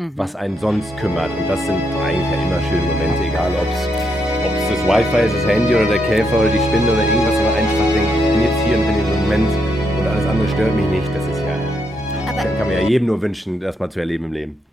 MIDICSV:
0, 0, Header, 1, 8, 480
1, 0, Start_track
1, 0, Key_signature, 4, "minor"
1, 0, Tempo, 952381
1, 255, Time_signature, 3, 2, 24, 8
1, 6497, End_track
2, 0, Start_track
2, 0, Title_t, "Violin section"
2, 0, Program_c, 0, 48
2, 252, Note_on_c, 0, 85, 24
2, 256, Note_on_c, 0, 92, 22
2, 1217, Note_on_c, 0, 95, 25
2, 2395, Note_off_c, 0, 92, 0
2, 2874, Note_off_c, 0, 85, 0
2, 2876, Note_off_c, 0, 95, 0
2, 3128, Note_on_c, 0, 87, 40
2, 3129, Note_on_c, 0, 85, 41
2, 3131, Note_on_c, 0, 88, 38
2, 4736, Note_off_c, 0, 87, 0
2, 4736, Note_on_c, 0, 86, 40
2, 4793, Note_off_c, 0, 88, 0
2, 5272, Note_off_c, 0, 86, 0
2, 5752, Note_off_c, 0, 85, 0
2, 6497, End_track
3, 0, Start_track
3, 0, Title_t, "Grand piano"
3, 0, Program_c, 1, 0
3, 335, Control_c, 1, 64, 127
3, 505, Note_on_c, 1, 69, 20
3, 506, Note_on_c, 1, 81, 21
3, 982, Note_on_c, 1, 73, 22
3, 985, Note_on_c, 1, 85, 29
3, 1689, Note_on_c, 1, 93, 33
3, 1703, Control_c, 1, 64, 0
3, 1789, Control_c, 1, 64, 127
3, 1920, Note_off_c, 1, 69, 0
3, 1920, Note_off_c, 1, 81, 0
3, 2398, Note_off_c, 1, 73, 0
3, 2400, Note_off_c, 1, 85, 0
3, 2894, Note_on_c, 1, 95, 50
3, 2896, Note_on_c, 1, 83, 34
3, 3112, Note_off_c, 1, 93, 0
3, 3143, Control_c, 1, 64, 0
3, 3228, Control_c, 1, 64, 127
3, 4314, Note_off_c, 1, 95, 0
3, 4315, Note_off_c, 1, 83, 0
3, 4584, Control_c, 1, 64, 0
3, 4657, Control_c, 1, 64, 127
3, 5297, Note_on_c, 1, 83, 18
3, 5303, Note_on_c, 1, 95, 20
3, 6023, Control_c, 1, 64, 0
3, 6100, Control_c, 1, 64, 127
3, 6255, Note_on_c, 1, 92, 26
3, 6497, Note_off_c, 1, 83, 0
3, 6497, Note_off_c, 1, 92, 0
3, 6497, Note_off_c, 1, 95, 0
3, 6497, End_track
4, 0, Start_track
4, 0, Title_t, "Violin section"
4, 0, Program_c, 2, 48
4, 498, Note_on_c, 2, 76, 41
4, 956, Note_off_c, 2, 76, 0
4, 979, Note_on_c, 2, 81, 43
4, 1217, Note_off_c, 2, 81, 0
4, 1228, Note_on_c, 2, 80, 45
4, 1700, Note_on_c, 2, 78, 57
4, 1702, Note_off_c, 2, 80, 0
4, 2638, Note_off_c, 2, 78, 0
4, 2660, Note_on_c, 2, 75, 72
4, 3135, Note_on_c, 2, 80, 80
4, 3138, Note_off_c, 2, 75, 0
4, 3841, Note_off_c, 2, 80, 0
4, 3857, Note_on_c, 2, 78, 62
4, 4096, Note_off_c, 2, 78, 0
4, 4102, Note_on_c, 2, 76, 57
4, 4569, Note_off_c, 2, 76, 0
4, 4575, Note_on_c, 2, 76, 39
4, 5045, Note_off_c, 2, 76, 0
4, 5057, Note_on_c, 2, 75, 30
4, 5656, Note_off_c, 2, 75, 0
4, 5665, Note_on_c, 2, 76, 31
4, 5780, Note_off_c, 2, 76, 0
4, 5783, Note_on_c, 2, 80, 36
4, 5898, Note_on_c, 2, 78, 34
4, 5899, Note_off_c, 2, 80, 0
4, 6015, Note_on_c, 2, 80, 49
4, 6016, Note_off_c, 2, 78, 0
4, 6133, Note_off_c, 2, 80, 0
4, 6147, Note_on_c, 2, 78, 43
4, 6261, Note_off_c, 2, 78, 0
4, 6262, Note_on_c, 2, 76, 49
4, 6497, Note_off_c, 2, 76, 0
4, 6497, End_track
5, 0, Start_track
5, 0, Title_t, "Violin section"
5, 0, Program_c, 3, 48
5, 255, Note_on_c, 3, 68, 29
5, 258, Note_on_c, 3, 76, 29
5, 1675, Note_off_c, 3, 68, 0
5, 1676, Note_off_c, 3, 76, 0
5, 1699, Note_on_c, 3, 71, 43
5, 1702, Note_on_c, 3, 75, 39
5, 3117, Note_off_c, 3, 71, 0
5, 3118, Note_off_c, 3, 75, 0
5, 3137, Note_on_c, 3, 73, 54
5, 3139, Note_on_c, 3, 68, 52
5, 4556, Note_off_c, 3, 73, 0
5, 4557, Note_off_c, 3, 68, 0
5, 4573, Note_on_c, 3, 66, 31
5, 4575, Note_on_c, 3, 71, 31
5, 5893, Note_off_c, 3, 66, 0
5, 5894, Note_off_c, 3, 71, 0
5, 6014, Note_on_c, 3, 64, 42
5, 6014, Note_on_c, 3, 73, 37
5, 6497, Note_off_c, 3, 64, 0
5, 6497, Note_off_c, 3, 73, 0
5, 6497, End_track
6, 0, Start_track
6, 0, Title_t, "Viola section"
6, 0, Program_c, 4, 48
6, 256, Note_on_c, 4, 61, 30
6, 257, Note_on_c, 4, 52, 32
6, 1675, Note_off_c, 4, 61, 0
6, 1676, Note_off_c, 4, 52, 0
6, 1697, Note_on_c, 4, 54, 38
6, 1699, Note_on_c, 4, 63, 38
6, 3116, Note_off_c, 4, 54, 0
6, 3117, Note_off_c, 4, 63, 0
6, 3132, Note_on_c, 4, 64, 52
6, 3133, Note_on_c, 4, 52, 52
6, 4554, Note_off_c, 4, 52, 0
6, 4571, Note_on_c, 4, 54, 32
6, 5053, Note_off_c, 4, 64, 0
6, 5057, Note_on_c, 4, 63, 34
6, 5892, Note_off_c, 4, 54, 0
6, 5915, Note_off_c, 4, 63, 0
6, 6014, Note_on_c, 4, 61, 36
6, 6016, Note_on_c, 4, 56, 40
6, 6497, Note_off_c, 4, 56, 0
6, 6497, Note_off_c, 4, 61, 0
6, 6497, End_track
7, 0, Start_track
7, 0, Title_t, "Cello section"
7, 0, Program_c, 5, 48
7, 258, Note_on_c, 5, 49, 35
7, 3116, Note_off_c, 5, 49, 0
7, 3136, Note_on_c, 5, 49, 53
7, 5894, Note_off_c, 5, 49, 0
7, 6013, Note_on_c, 5, 49, 39
7, 6497, Note_off_c, 5, 49, 0
7, 6497, End_track
8, 0, Start_track
8, 0, Title_t, "Double bass section"
8, 0, Program_c, 6, 48
8, 260, Note_on_c, 6, 37, 32
8, 3117, Note_off_c, 6, 37, 0
8, 3133, Note_on_c, 6, 37, 51
8, 5893, Note_off_c, 6, 37, 0
8, 6010, Note_on_c, 6, 37, 35
8, 6497, Note_off_c, 6, 37, 0
8, 6497, End_track
0, 0, End_of_file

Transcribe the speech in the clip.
was einen sonst kümmert. Und das sind eigentlich ja immer schöne Momente, egal ob es ob es das Wi-Fi ist, das Handy oder der Käfer oder die Spinne oder irgendwas, aber einfach denkt, ich bin jetzt hier und bin in diesem Moment und alles andere stört mich nicht. Das ist ja, Aber- kann, kann man ja jedem nur wünschen, das mal zu erleben im Leben.